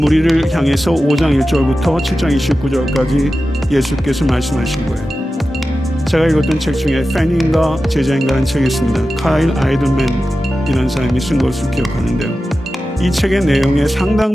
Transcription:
Already playing: detuned saw bass C2, ambient pad A#3 C4 C5 D5, tine electric piano D#4 G4
0.07 kick, shaker
0.30 finger snap
0.43 marimba C5, kick
0.51 detuned saw bass D#2, marimba D#5, shaker
0.66 shaker
0.73 kick
0.96 shaker
1.10 claves
1.18 detuned saw bass C2, tine electric piano F4, finger snap
1.32 kick, shaker
1.40 marimba F5, shaker
1.55 claves
1.63 tine electric piano D4 G4
1.77 shaker
1.82 tine electric piano A#4, marimba F5, kick, shaker
1.99 claves
2.07 finger snap
2.30 shaker
2.44 shaker
2.51 kick
2.74 shaker
2.88 detuned saw bass G1, claves
2.96 tine electric piano D#4, finger snap
3.10 shaker
3.19 shaker
3.33 detuned saw bass C2, claves
3.55 claves, shaker
3.62 detuned saw bass A#1, kick, shaker
3.85 finger snap
3.98 kick
4.08 shaker
4.22 shaker
4.29 detuned saw bass C2, tine electric piano C4, kick
4.48 tine electric piano D#4, shaker
4.61 tine electric piano F4
4.66 detuned saw bass G1, claves
4.74 finger snap
4.87 kick, shaker
4.96 shaker
5.10 claves
5.18 tine electric piano G3
5.33 shaker
5.37 tine electric piano A#3, kick, shaker
5.50 tine electric piano C4
5.54 detuned saw bass D2, claves
5.63 finger snap
5.85 shaker
5.99 shaker
6.07 detuned saw bass C2, ambient pad G3 F4 A#4, kick
6.29 shaker
6.43 claves
6.51 finger snap
6.66 shaker
6.74 marimba A#4, shaker
6.88 claves
7.10 claves, shaker
7.18 kick, shaker
7.40 tine electric piano A#3, finger snap
7.54 marimba C5, kick
7.59 detuned saw bass C2, tine electric piano D4, shaker
7.77 shaker
7.84 marimba A#4, kick
8.07 shaker
8.21 claves
8.29 detuned saw bass C2, tine electric piano D4, finger snap
8.43 kick, shaker
8.52 shaker
8.65 marimba G4, claves
8.74 tine electric piano F4
8.88 shaker
8.95 marimba G4, kick, shaker
9.10 claves
9.18 tine electric piano G4, finger snap
9.36 tine electric piano A#4
9.41 shaker
9.55 shaker
9.62 tine electric piano F4, kick
9.86 shaker
9.99 detuned saw bass G1, claves
10.08 finger snap
10.22 shaker
10.30 shaker
10.43 detuned saw bass C2, claves
10.51 tine electric piano D4
10.66 claves, shaker
10.73 detuned saw bass A#1, kick, shaker
10.97 finger snap
11.10 kick
11.19 shaker
11.33 shaker
11.40 detuned saw bass C2, tine electric piano A#3, kick
11.63 shaker
11.77 detuned saw bass G1, claves
11.85 finger snap
11.98 kick, shaker
12.07 shaker
12.21 claves
12.30 tine electric piano F3
12.44 shaker
12.51 kick, shaker
12.66 claves
12.74 tine electric piano C4, finger snap
12.96 detuned saw bass C2, shaker
13.11 shaker
13.18 detuned saw bass C2, ambient pad A#3 C4 C5 D5, kick
13.41 shaker
13.55 claves
13.63 finger snap
13.78 shaker
13.85 marimba A#4, shaker
13.99 claves
14.07 tine electric piano F4

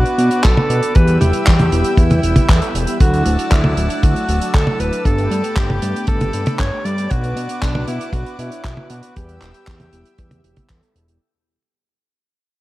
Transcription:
Already playing: analog polysynth B3 D4 F#4 B4, alto saxophone F#4, analog synth pad B4 D5 F#5 D6
0.06 closed hi-hat
0.18 analog synth bass B2, analog polysynth B3 D4 F#4 C#5, closed hi-hat
0.31 closed hi-hat
0.43 analog synth bass B1, alto saxophone A4, kick, clap, closed hi-hat
0.57 analog polysynth B3 D4 F#4 B4, high tom
0.70 analog synth bass B2, closed hi-hat
0.83 closed hi-hat
0.95 analog synth bass E2, analog polysynth G3 B3 E4 G4, alto saxophone B4, analog synth pad E5 G5 E6, kick, closed hi-hat
1.07 closed hi-hat
1.21 analog synth bass E1, alto saxophone G4, closed hi-hat, high tom
1.33 analog polysynth G3 B3 E4 G4, closed hi-hat
1.47 analog synth bass E2, kick, clap, closed hi-hat
1.59 closed hi-hat, high tom
1.72 analog synth bass E1, analog polysynth G3 B3 E4 G4, closed hi-hat
1.84 closed hi-hat
1.97 analog synth bass E2, alto saxophone E4, kick, closed hi-hat
2.10 closed hi-hat, high tom
2.23 analog synth bass E1, analog polysynth G3 B3 E4 G4, closed hi-hat
2.36 kick, closed hi-hat, high tom
2.49 analog synth bass E2, analog polysynth G3 B3 E4 A4, kick, clap, closed hi-hat
2.62 closed hi-hat
2.75 analog synth bass E1, closed hi-hat
2.87 analog polysynth G3 B3 E4 G4, closed hi-hat
3.00 analog synth bass D2, analog polysynth F#3 A3 D4 E4, alto saxophone F#4, analog synth pad D5 F#5 A5 E6, kick, closed hi-hat
3.14 closed hi-hat
3.26 analog synth bass D1, closed hi-hat
3.39 analog polysynth F#3 A3 D4 E4, closed hi-hat
3.51 analog synth bass D2, alto saxophone E4, kick, clap, closed hi-hat
3.64 high tom
3.77 analog synth bass D1, analog polysynth F#3 A3 D4 E4, closed hi-hat
3.90 closed hi-hat
4.03 analog synth bass D2, alto saxophone F#4, kick, closed hi-hat
4.16 closed hi-hat
4.28 analog synth bass D1, analog polysynth F#3 A3 D4 F#4, closed hi-hat
4.41 closed hi-hat
4.54 analog synth bass D2, alto saxophone A4, kick, clap, closed hi-hat
4.67 analog polysynth F#3 A3 D4 E4, high tom
4.80 analog synth bass D1, alto saxophone B4, closed hi-hat
4.93 closed hi-hat
5.05 analog synth bass G1, analog polysynth A3 B3 D4 G4, alto saxophone A4, analog synth pad B4 G5 D6, kick, closed hi-hat
5.18 closed hi-hat
5.31 analog synth bass G2, closed hi-hat
5.44 analog polysynth A3 B3 D4 G4, closed hi-hat
5.56 analog synth bass G1, alto saxophone G4, kick, clap, closed hi-hat
5.70 high tom
5.82 analog synth bass G2, analog polysynth A3 B3 D4 G4, closed hi-hat
5.96 closed hi-hat
6.07 analog synth bass G1, alto saxophone A4, kick, closed hi-hat
6.21 closed hi-hat, high tom
6.33 analog synth bass G2, analog polysynth A3 B3 D4 A4, closed hi-hat
6.46 closed hi-hat, high tom
6.59 analog synth bass G1, alto saxophone C#5, kick, clap, closed hi-hat
6.72 analog polysynth A3 B3 D4 G4
6.85 analog synth bass G2, alto saxophone D5, closed hi-hat
6.98 closed hi-hat
7.11 analog synth bass B1, analog polysynth B3 D4 F#4 B4, alto saxophone F#4, analog synth pad B4 D5 F#5, kick, closed hi-hat
7.24 closed hi-hat
7.36 analog synth bass B2, closed hi-hat
7.49 analog polysynth B3 D4 F#4 B4, closed hi-hat
7.62 analog synth bass B1, alto saxophone D4, kick, clap, closed hi-hat
7.75 high tom
7.87 analog synth bass B2, analog polysynth B3 D4 F#4 B4, alto saxophone E4, closed hi-hat
8.01 closed hi-hat
8.13 analog synth bass B1, alto saxophone F#4, kick, closed hi-hat
8.26 closed hi-hat
8.39 analog synth bass B2, analog polysynth B3 D4 F#4 C#5, alto saxophone E4, closed hi-hat
8.52 closed hi-hat
8.64 analog synth bass B1, kick, clap, closed hi-hat
8.77 analog polysynth B3 D4 F#4 B4, high tom
8.90 analog synth bass B2, alto saxophone F#4, closed hi-hat
9.03 closed hi-hat
9.16 analog synth bass E2, analog polysynth G3 B3 E4 G4, alto saxophone G4, analog synth pad E5 G5 E6, kick, closed hi-hat
9.29 closed hi-hat
9.42 analog synth bass E1, clap, closed hi-hat
9.54 analog polysynth G3 B3 E4 G4, closed hi-hat
9.67 analog synth bass E2, kick, clap, closed hi-hat
9.80 closed hi-hat, high tom
9.93 analog synth bass E1, analog polysynth G3 B3 E4 G4, closed hi-hat
10.05 closed hi-hat
10.18 analog synth bass E2, kick, closed hi-hat
10.31 closed hi-hat, high tom
10.44 analog synth bass E1, analog polysynth G3 B3 E4 G4, closed hi-hat
10.56 kick, closed hi-hat, high tom
10.69 analog synth bass E2, analog polysynth G3 B3 E4 A4, kick, clap, closed hi-hat
10.83 closed hi-hat
10.95 analog synth bass E1, closed hi-hat
11.08 analog polysynth G3 B3 E4 G4, closed hi-hat

